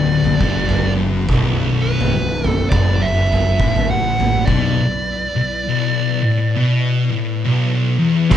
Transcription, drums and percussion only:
0, 0, Header, 1, 2, 480
1, 0, Start_track
1, 0, Key_signature, 2, "minor"
1, 0, Tempo, 878477
1, 704, Time_signature, 4, 2, 24, 8
1, 4572, End_track
2, 0, Start_track
2, 0, Title_t, "Drums"
2, 133, Note_on_c, 9, 43, 85
2, 187, Note_off_c, 9, 43, 0
2, 222, Note_on_c, 9, 36, 97
2, 277, Note_off_c, 9, 36, 0
2, 377, Note_on_c, 9, 43, 89
2, 431, Note_off_c, 9, 43, 0
2, 703, Note_on_c, 9, 36, 101
2, 704, Note_on_c, 9, 43, 84
2, 758, Note_off_c, 9, 36, 0
2, 758, Note_off_c, 9, 43, 0
2, 1096, Note_on_c, 9, 43, 88
2, 1150, Note_off_c, 9, 43, 0
2, 1336, Note_on_c, 9, 43, 102
2, 1390, Note_off_c, 9, 43, 0
2, 1485, Note_on_c, 9, 36, 114
2, 1487, Note_on_c, 9, 47, 84
2, 1540, Note_off_c, 9, 36, 0
2, 1542, Note_off_c, 9, 47, 0
2, 1816, Note_on_c, 9, 43, 81
2, 1871, Note_off_c, 9, 43, 0
2, 1965, Note_on_c, 9, 36, 100
2, 2019, Note_off_c, 9, 36, 0
2, 2055, Note_on_c, 9, 43, 89
2, 2110, Note_off_c, 9, 43, 0
2, 2295, Note_on_c, 9, 43, 90
2, 2349, Note_off_c, 9, 43, 0
2, 2445, Note_on_c, 9, 36, 103
2, 2500, Note_off_c, 9, 36, 0
2, 4541, Note_on_c, 9, 36, 112
2, 4542, Note_on_c, 9, 49, 127
2, 4572, Note_off_c, 9, 36, 0
2, 4572, Note_off_c, 9, 49, 0
2, 4572, End_track
0, 0, End_of_file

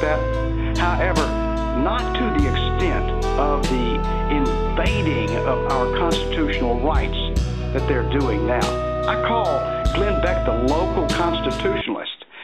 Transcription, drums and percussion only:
0, 0, Header, 1, 2, 480
1, 0, Start_track
1, 0, Key_signature, 1, "minor"
1, 0, Tempo, 827586
1, 1384, Time_signature, 6, 3, 24, 8
1, 6853, End_track
2, 0, Start_track
2, 0, Title_t, "Drums"
2, 193, Note_on_c, 9, 51, 40
2, 251, Note_off_c, 9, 51, 0
2, 435, Note_on_c, 9, 51, 54
2, 493, Note_off_c, 9, 51, 0
2, 669, Note_on_c, 9, 51, 77
2, 676, Note_on_c, 9, 38, 89
2, 727, Note_off_c, 9, 51, 0
2, 734, Note_off_c, 9, 38, 0
2, 907, Note_on_c, 9, 51, 37
2, 965, Note_off_c, 9, 51, 0
2, 1150, Note_on_c, 9, 51, 44
2, 1208, Note_off_c, 9, 51, 0
2, 1385, Note_on_c, 9, 36, 93
2, 1385, Note_on_c, 9, 51, 79
2, 1443, Note_off_c, 9, 36, 0
2, 1443, Note_off_c, 9, 51, 0
2, 1622, Note_on_c, 9, 51, 44
2, 1680, Note_off_c, 9, 51, 0
2, 1866, Note_on_c, 9, 51, 53
2, 1924, Note_off_c, 9, 51, 0
2, 2104, Note_on_c, 9, 51, 69
2, 2111, Note_on_c, 9, 38, 87
2, 2162, Note_off_c, 9, 51, 0
2, 2169, Note_off_c, 9, 38, 0
2, 2340, Note_on_c, 9, 51, 35
2, 2398, Note_off_c, 9, 51, 0
2, 2582, Note_on_c, 9, 51, 45
2, 2640, Note_off_c, 9, 51, 0
2, 2819, Note_on_c, 9, 36, 100
2, 2819, Note_on_c, 9, 51, 81
2, 2877, Note_off_c, 9, 36, 0
2, 2877, Note_off_c, 9, 51, 0
2, 3058, Note_on_c, 9, 51, 42
2, 3116, Note_off_c, 9, 51, 0
2, 3303, Note_on_c, 9, 51, 53
2, 3361, Note_off_c, 9, 51, 0
2, 3543, Note_on_c, 9, 51, 70
2, 3550, Note_on_c, 9, 38, 90
2, 3601, Note_off_c, 9, 51, 0
2, 3608, Note_off_c, 9, 38, 0
2, 3784, Note_on_c, 9, 51, 35
2, 3842, Note_off_c, 9, 51, 0
2, 4030, Note_on_c, 9, 36, 70
2, 4030, Note_on_c, 9, 51, 41
2, 4088, Note_off_c, 9, 36, 0
2, 4088, Note_off_c, 9, 51, 0
2, 4269, Note_on_c, 9, 51, 78
2, 4272, Note_on_c, 9, 36, 94
2, 4327, Note_off_c, 9, 51, 0
2, 4330, Note_off_c, 9, 36, 0
2, 4512, Note_on_c, 9, 51, 43
2, 4570, Note_off_c, 9, 51, 0
2, 4756, Note_on_c, 9, 51, 49
2, 4814, Note_off_c, 9, 51, 0
2, 4995, Note_on_c, 9, 51, 73
2, 5002, Note_on_c, 9, 38, 80
2, 5053, Note_off_c, 9, 51, 0
2, 5060, Note_off_c, 9, 38, 0
2, 5235, Note_on_c, 9, 51, 35
2, 5293, Note_off_c, 9, 51, 0
2, 5480, Note_on_c, 9, 51, 40
2, 5538, Note_off_c, 9, 51, 0
2, 5714, Note_on_c, 9, 51, 82
2, 5715, Note_on_c, 9, 36, 94
2, 5772, Note_off_c, 9, 51, 0
2, 5773, Note_off_c, 9, 36, 0
2, 5951, Note_on_c, 9, 51, 42
2, 6009, Note_off_c, 9, 51, 0
2, 6192, Note_on_c, 9, 51, 55
2, 6250, Note_off_c, 9, 51, 0
2, 6430, Note_on_c, 9, 51, 69
2, 6437, Note_on_c, 9, 38, 96
2, 6488, Note_off_c, 9, 51, 0
2, 6495, Note_off_c, 9, 38, 0
2, 6670, Note_on_c, 9, 51, 38
2, 6677, Note_on_c, 9, 38, 34
2, 6728, Note_off_c, 9, 51, 0
2, 6735, Note_off_c, 9, 38, 0
2, 6853, End_track
0, 0, End_of_file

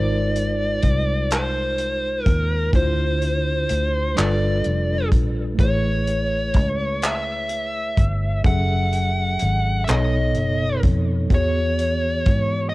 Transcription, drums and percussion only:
0, 0, Header, 1, 2, 480
1, 0, Start_track
1, 0, Tempo, 952381
1, 1377, Time_signature, 6, 3, 24, 8
1, 6423, End_track
2, 0, Start_track
2, 0, Title_t, "Drums"
2, 180, Note_on_c, 9, 42, 56
2, 230, Note_off_c, 9, 42, 0
2, 415, Note_on_c, 9, 42, 75
2, 420, Note_on_c, 9, 36, 82
2, 465, Note_off_c, 9, 42, 0
2, 470, Note_off_c, 9, 36, 0
2, 658, Note_on_c, 9, 42, 69
2, 668, Note_on_c, 9, 39, 104
2, 708, Note_off_c, 9, 42, 0
2, 718, Note_off_c, 9, 39, 0
2, 897, Note_on_c, 9, 42, 49
2, 947, Note_off_c, 9, 42, 0
2, 1139, Note_on_c, 9, 42, 64
2, 1140, Note_on_c, 9, 36, 96
2, 1190, Note_off_c, 9, 36, 0
2, 1190, Note_off_c, 9, 42, 0
2, 1377, Note_on_c, 9, 36, 110
2, 1377, Note_on_c, 9, 42, 70
2, 1427, Note_off_c, 9, 36, 0
2, 1428, Note_off_c, 9, 42, 0
2, 1621, Note_on_c, 9, 42, 59
2, 1671, Note_off_c, 9, 42, 0
2, 1860, Note_on_c, 9, 42, 81
2, 1910, Note_off_c, 9, 42, 0
2, 2100, Note_on_c, 9, 42, 77
2, 2110, Note_on_c, 9, 39, 119
2, 2150, Note_off_c, 9, 42, 0
2, 2160, Note_off_c, 9, 39, 0
2, 2338, Note_on_c, 9, 42, 48
2, 2389, Note_off_c, 9, 42, 0
2, 2579, Note_on_c, 9, 36, 87
2, 2579, Note_on_c, 9, 42, 69
2, 2629, Note_off_c, 9, 42, 0
2, 2630, Note_off_c, 9, 36, 0
2, 2817, Note_on_c, 9, 36, 99
2, 2818, Note_on_c, 9, 42, 67
2, 2867, Note_off_c, 9, 36, 0
2, 2869, Note_off_c, 9, 42, 0
2, 3060, Note_on_c, 9, 42, 50
2, 3111, Note_off_c, 9, 42, 0
2, 3295, Note_on_c, 9, 42, 78
2, 3300, Note_on_c, 9, 36, 93
2, 3346, Note_off_c, 9, 42, 0
2, 3350, Note_off_c, 9, 36, 0
2, 3538, Note_on_c, 9, 42, 72
2, 3548, Note_on_c, 9, 39, 111
2, 3589, Note_off_c, 9, 42, 0
2, 3599, Note_off_c, 9, 39, 0
2, 3776, Note_on_c, 9, 42, 48
2, 3826, Note_off_c, 9, 42, 0
2, 4019, Note_on_c, 9, 36, 93
2, 4019, Note_on_c, 9, 42, 64
2, 4069, Note_off_c, 9, 36, 0
2, 4069, Note_off_c, 9, 42, 0
2, 4256, Note_on_c, 9, 36, 105
2, 4256, Note_on_c, 9, 42, 72
2, 4307, Note_off_c, 9, 36, 0
2, 4307, Note_off_c, 9, 42, 0
2, 4498, Note_on_c, 9, 42, 54
2, 4548, Note_off_c, 9, 42, 0
2, 4733, Note_on_c, 9, 42, 75
2, 4783, Note_off_c, 9, 42, 0
2, 4975, Note_on_c, 9, 42, 75
2, 4985, Note_on_c, 9, 39, 108
2, 5026, Note_off_c, 9, 42, 0
2, 5036, Note_off_c, 9, 39, 0
2, 5213, Note_on_c, 9, 42, 50
2, 5264, Note_off_c, 9, 42, 0
2, 5458, Note_on_c, 9, 42, 70
2, 5460, Note_on_c, 9, 36, 91
2, 5509, Note_off_c, 9, 42, 0
2, 5510, Note_off_c, 9, 36, 0
2, 5697, Note_on_c, 9, 36, 109
2, 5699, Note_on_c, 9, 42, 71
2, 5748, Note_off_c, 9, 36, 0
2, 5749, Note_off_c, 9, 42, 0
2, 5941, Note_on_c, 9, 42, 58
2, 5991, Note_off_c, 9, 42, 0
2, 6178, Note_on_c, 9, 42, 73
2, 6181, Note_on_c, 9, 36, 96
2, 6228, Note_off_c, 9, 42, 0
2, 6232, Note_off_c, 9, 36, 0
2, 6423, End_track
0, 0, End_of_file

